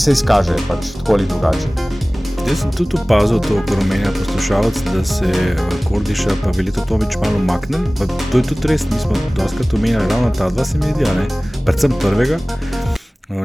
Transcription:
0.00 low conga
0.10 F1 G#4, closed hi-hat, tambourine
0.23 kick, tambourine, high conga, low conga
0.34 closed hi-hat, tambourine, high bongo
0.47 F3, snare, tambourine
0.58 snare, clap, closed hi-hat, tambourine, high bongo, high conga
0.71 G#3, snare, tambourine
0.82 snare, closed hi-hat, tambourine
0.94 F1, closed hi-hat, tambourine, high bongo, high conga
1.06 A#3, closed hi-hat, tambourine
1.18 snare, tambourine, high bongo
1.29 G#3, snare, closed hi-hat, tambourine, high conga
1.42 F3, kick, tambourine
1.53 D#3, snare, clap, closed hi-hat, tambourine, high bongo
1.67 kick, tambourine, high conga
1.77 C4 F4, closed hi-hat, tambourine, high bongo
1.90 F4, snare, tambourine, low conga
2.01 F1, kick, closed hi-hat, tambourine
2.14 snare, tambourine, high bongo, high conga, low conga
2.25 snare, closed hi-hat, tambourine
2.37 F3, snare, tambourine, high bongo
2.49 snare, clap, closed hi-hat, tambourine, high conga
2.61 G#3, kick, tambourine
2.72 closed hi-hat, tambourine, high bongo
2.85 F1, tambourine, high conga
2.96 A#3, closed hi-hat, tambourine, high bongo
3.09 kick, tambourine
3.19 G#3, closed hi-hat, tambourine, high conga
3.33 F3, tambourine, high bongo
3.43 D#3, snare, clap, closed hi-hat, tambourine
3.56 G#4, tambourine, high bongo, high conga
3.67 C4 G#4, snare, closed hi-hat, tambourine
3.80 snare, closed hi-hat, tambourine, low conga
3.91 F1, snare, closed hi-hat, tambourine, high bongo
4.04 A#4, snare, closed hi-hat, tambourine, high conga, low conga
4.14 A#4, snare, closed hi-hat, tambourine, high bongo
4.28 F3, snare, closed hi-hat, tambourine
4.38 snare, clap, closed hi-hat, tambourine, high conga
4.52 G#3, snare, tambourine, high bongo
4.62 snare, closed hi-hat, tambourine
4.75 F1, snare, closed hi-hat, tambourine, high bongo, high conga
4.86 A#3, snare, closed hi-hat, tambourine
4.99 kick, tambourine
5.09 G#3, kick, closed hi-hat, tambourine, high bongo, high conga
5.23 F3, snare, tambourine
5.34 D#3, snare, clap, closed hi-hat, tambourine, high bongo
5.47 kick, tambourine, high conga
5.58 A#1 C4 G#4, closed hi-hat, tambourine
5.71 G#4, snare, closed hi-hat, tambourine, high bongo, low conga
5.82 F1, kick, closed hi-hat, tambourine, high bongo
5.94 snare, tambourine, high conga, low conga
6.05 snare, closed hi-hat, tambourine
6.19 F3, snare, tambourine, high bongo
6.29 snare, clap, closed hi-hat, tambourine, high conga
6.43 G#3, kick, tambourine, high bongo
6.53 closed hi-hat, tambourine
6.66 F1, tambourine, high conga
6.76 A#3, closed hi-hat, tambourine, high bongo
6.90 kick, tambourine
7.01 G#3, closed hi-hat, tambourine, high bongo, high conga
7.14 F3, tambourine
7.25 D#3, snare, clap, closed hi-hat, tambourine
7.37 G#4, tambourine, high bongo, high conga
7.48 C4 G#4, closed hi-hat, tambourine
7.62 tambourine, high bongo, low conga
7.73 F1 G#4, closed hi-hat, tambourine
7.85 kick, tambourine, high conga, low conga
7.96 closed hi-hat, tambourine, high bongo
8.09 F3, snare, tambourine
8.20 snare, clap, closed hi-hat, tambourine, high bongo, high conga
8.33 G#3, snare, tambourine
8.44 snare, closed hi-hat, tambourine
8.57 F1, closed hi-hat, tambourine, high bongo, high conga
8.68 A#3, closed hi-hat, tambourine
8.81 snare, tambourine, high bongo
8.91 G#3, snare, closed hi-hat, tambourine, high conga
9.04 F3, kick, tambourine
9.15 D#3, snare, clap, closed hi-hat, tambourine, high bongo
9.28 kick, tambourine, high conga
9.39 C4 F4, closed hi-hat, tambourine, high bongo
9.52 F4, snare, tambourine, low conga
9.63 F1, kick, closed hi-hat, tambourine
9.75 snare, tambourine, high bongo, high conga, low conga
9.87 snare, closed hi-hat, tambourine
10.00 F3, snare, tambourine, high bongo
10.10 snare, clap, closed hi-hat, tambourine, high conga
10.24 G#3, kick, tambourine
10.34 closed hi-hat, tambourine, high bongo
10.47 F1, tambourine, high conga
10.57 A#3, closed hi-hat, tambourine, high bongo
10.71 kick, tambourine
10.81 G#3, closed hi-hat, tambourine, high conga
10.94 F3, tambourine, high bongo
11.06 D#3, snare, clap, closed hi-hat, tambourine
11.18 G#4, tambourine, high bongo, high conga
11.29 C4 G#4, closed hi-hat, tambourine
11.42 tambourine, low conga
11.53 F1, closed hi-hat, tambourine, high bongo
11.66 A#4, kick, tambourine, high conga, low conga
11.77 A#4, closed hi-hat, tambourine, high bongo
11.90 F3, snare, tambourine
12.01 snare, clap, closed hi-hat, tambourine, high conga
12.14 G#3, snare, tambourine, high bongo
12.25 snare, closed hi-hat, tambourine
12.38 F1, closed hi-hat, tambourine, high bongo, high conga
12.49 A#3, closed hi-hat, tambourine
12.62 snare, tambourine
12.72 A#3, snare, closed hi-hat, tambourine, high bongo, high conga
12.86 A#3, kick, tambourine

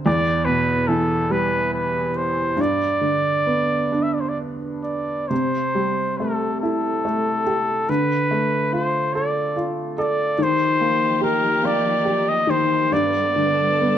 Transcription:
0.06 E2 D5
0.45 B2 B4
0.88 E3 A4
1.30 G3 B4
1.74 B4
2.17 C5
2.57 G2
2.61 D5
3.01 D3
3.46 B3
3.92 D4
4.03 E5
4.14 D5
4.20 C5
4.29 D5
4.84 D5
5.28 C3 C5
5.75 G3
6.18 A3 A4
6.61 E4 A4
7.05 A3
7.47 G4
7.89 D3 B4
8.31 A3
8.73 F4 C5
9.14 A4 D5
9.56 F4
9.98 A4 D5
10.38 D#3 F3 D#4 G4
10.43 C5
10.81 A#3
11.21 G4 A#4
11.63 A#3 D5
12.05 G4
12.28 D#5
12.47 D#3 C5
12.91 G2 G3 B3 A4 D5
13.36 D3
13.81 B3

